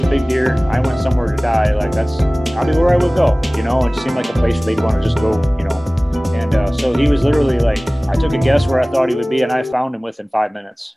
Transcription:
0.02 D2 D3 C4 F4 G4 E5, kick, low conga, shaker
0.18 high conga, shaker
0.30 open hi-hat, high conga, shaker
0.45 D2 D3 C4 F4 G4 E5, cross-stick, shaker
0.57 kick, low conga, shaker
0.73 C2, mid tom, high conga, shaker
0.84 D3 C4 F4 G4 D#5, cross-stick, open hi-hat, high conga, shaker
0.93 E5
1.00 D2, shaker
1.11 A1, kick, shaker
1.27 C2, shaker
1.38 cross-stick, open hi-hat, shaker
1.54 D2, shaker
1.65 C2, kick, high conga, shaker
1.80 D3 C4 F4 G4 A4, high conga, shaker
1.93 D2, open hi-hat, high conga, low conga, shaker
2.08 shaker
2.19 D2 D3 C4 F4 G4 E5, kick, low conga, shaker
2.34 high conga, shaker
2.46 snare, open hi-hat, high conga, shaker
2.61 D2 D3 C4 F4 G4 G5, cross-stick, shaker
2.73 kick, low conga, shaker
2.89 C2, mid tom, high conga, shaker
3.00 D3 C4 F4 G4 B4, cross-stick, open hi-hat, high conga, shaker
3.16 D2, shaker
3.27 C2, kick, shaker
3.43 D2, snare, shaker
3.54 cross-stick, open hi-hat, shaker
3.70 C2, shaker
3.81 B5 E6, kick, high conga, shaker
3.97 A5 D6, cross-stick, high conga, shaker
4.08 G5 C6, cross-stick, open hi-hat, high conga, low conga, shaker
4.24 D5 G5, snare, shaker
4.35 E2 E3 B3 G4 D5, kick, low conga, shaker
4.51 high conga, shaker
4.62 open hi-hat, high conga, shaker
4.77 E2 E3 B3 G4 E5, cross-stick, shaker
4.89 kick, low conga, shaker
5.05 D2, mid tom, high conga, shaker
5.16 E3 B3 G4 B4, cross-stick, open hi-hat, high conga, shaker
5.32 E2, shaker
5.43 B1, kick, shaker
5.59 D2, shaker
5.70 cross-stick, open hi-hat, shaker
5.86 E2, shaker
5.98 D2, kick, high conga, shaker
6.13 E3 B3 G4 B4, high conga, shaker
6.25 E2, open hi-hat, high conga, low conga, shaker
6.41 shaker
6.51 C2 C3 B3 E4 D5, kick, low conga, shaker
6.67 high conga, shaker
6.78 snare, open hi-hat, high conga, shaker
6.94 C2 C3 B3 E4 E5, cross-stick, shaker
7.05 kick, low conga, shaker
7.21 B1, mid tom, high conga, shaker
7.32 C3 B3 E4 G4, cross-stick, open hi-hat, high conga, shaker
7.49 C2, shaker
7.60 B1, kick, shaker
7.76 snare, shaker
7.87 C2, cross-stick, open hi-hat, shaker
8.03 B1, shaker
8.14 C2 E4, kick, high tom, high conga, shaker
8.29 C3 B3 E4 A4, mid tom, high conga, shaker
8.41 C2 F4, mid tom, open hi-hat, high conga, low conga, shaker
8.57 B1, floor tom, shaker
8.66 D3 C4 E5, shaker
8.71 F4 G4
8.83 shaker
8.95 shaker
9.10 A4, shaker
9.23 shaker
9.38 shaker
9.50 G4, shaker
9.65 shaker

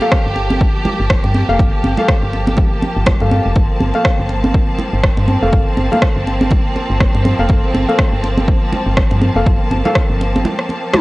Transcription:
Already playing: F3 A#3 G4 A5
0.01 A#3 A4 F5, muted conga
0.12 kick, cross-stick
0.26 G1
0.36 muted conga
0.50 high conga
0.61 kick
0.85 muted conga, low conga
1.00 G1
1.10 kick, cross-stick
1.24 G2, muted conga
1.35 high conga
1.49 F1 A#3 A4 F5
1.59 G1, kick, muted conga
1.84 G1, high conga
1.97 A#3 A4 F5, muted conga, low conga
2.08 kick, cross-stick
2.23 G1
2.33 muted conga
2.47 high conga
2.57 kick, low conga
2.82 muted conga, high conga
2.97 G1
3.06 kick, cross-stick, low conga
3.20 G2 A#3 A4 F5, muted conga
3.31 high conga
3.46 F1
3.56 G1 C4, kick, muted conga
3.81 G1, high conga
3.94 A#3 A4 F5, muted conga
4.05 kick, cross-stick
4.20 G1
4.29 muted conga
4.44 high conga
4.54 kick
4.79 muted conga, low conga
4.93 G1
5.04 kick, cross-stick
5.17 G2, muted conga
5.28 high conga
5.42 F1 A#3 A4 F5
5.53 G1, kick, muted conga
5.77 G1, high conga
5.92 A#3 A4 F5, muted conga, low conga
6.02 kick, cross-stick
6.16 G1
6.27 muted conga
6.41 high conga
6.50 kick, low conga
6.76 muted conga, high conga
6.90 G1
7.00 kick, cross-stick, low conga
7.14 G2, muted conga
7.25 high conga
7.39 F1 A#3 A4 F5
7.49 G1, kick, muted conga
7.74 G1, high conga
7.89 A#3 A4 F5, muted conga
7.99 kick, cross-stick
8.13 G1
8.24 muted conga
8.38 high conga
8.48 kick
8.73 muted conga, low conga
8.86 G1
8.97 kick, cross-stick
9.11 G2, muted conga
9.22 high conga
9.36 F1 A#3 A4 F5
9.46 G1, kick, muted conga
9.71 G1, high conga
9.85 A#3 A4 F5, muted conga, low conga
9.95 kick, cross-stick
10.09 G1
10.21 muted conga
10.36 high conga
10.45 low conga
10.59 cross-stick
10.69 muted conga, high conga
10.94 cross-stick, high tom, low conga

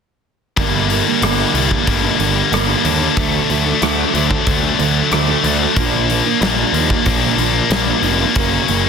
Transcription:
0.57 G1 G2 D3 G3 A#3 D4, kick, open hi-hat
0.90 D3 G3 A#3 D4, open hi-hat
1.06 G3 A#3 D4
1.22 G1 G2 D3 G3 A#3 D4, cross-stick, open hi-hat
1.54 C2 G2 D3 G3 A#3 D4, open hi-hat
1.70 G3 A#3 D4, kick
1.87 G1 G2 D3 G3 A#3 D4, kick, open hi-hat
2.03 G3 A#3 D4
2.18 G1 D3 G3 A#3 D4, open hi-hat
2.51 G1 G2 D3 G3 A#3 D4, cross-stick, open hi-hat
2.68 G3 A#3 D4
2.83 D#2 G2 D3 G3 A#3 D4, open hi-hat
3.01 G3 A#3 D4
3.17 D2 D3 F#3 A3 D4, kick, open hi-hat
3.49 D2 D3 F#3 A3 D4, open hi-hat
3.66 F#3 A3 D4
3.81 D2 D3 F#3 A3 D4, cross-stick, open hi-hat
4.14 D2 D3 F#3 A3 D4, open hi-hat
4.31 F#3 A3 D4, kick
4.46 D2 D3 F#3 A3 D4, kick, open hi-hat
4.63 F#3 A3 D4
4.79 D2 D3 F#3 A3 D4, open hi-hat
5.11 D2 D3 F#3 A3 D4, cross-stick, open hi-hat
5.28 F#3 A3 D4
5.43 D2 D3 F#3 A3 D4, open hi-hat
5.60 F#3 A3 D4
5.76 A#1 A#2 F3 A#3 D4, kick, open hi-hat
6.09 A#2 F3 A#3 D4, open hi-hat
6.25 F3 A#3 D4
6.41 A#1 A#2 F3 A#3 D4, snare, open hi-hat
6.72 D#2 A#2 F3 A#3 D4, open hi-hat
6.90 F3 A#3 D4, kick
7.05 A#1 A#2 F3 A#3 D4, kick, open hi-hat
7.23 F3 A#3 D4
7.37 A#1 A#2 F3 A#3 D4, open hi-hat
7.70 A#1 A#2 F3 A#3 D4, snare, open hi-hat
7.87 F3 A#3 D4
8.02 F1 A#2 F3 A#3 D4, open hi-hat
8.20 F3 A#3 D4
8.36 F#1 F#2 C#3 F#3 A#3 C#4, kick, open hi-hat
8.68 F#1 C#3 F#3 A#3 C#4, open hi-hat
8.85 C#4

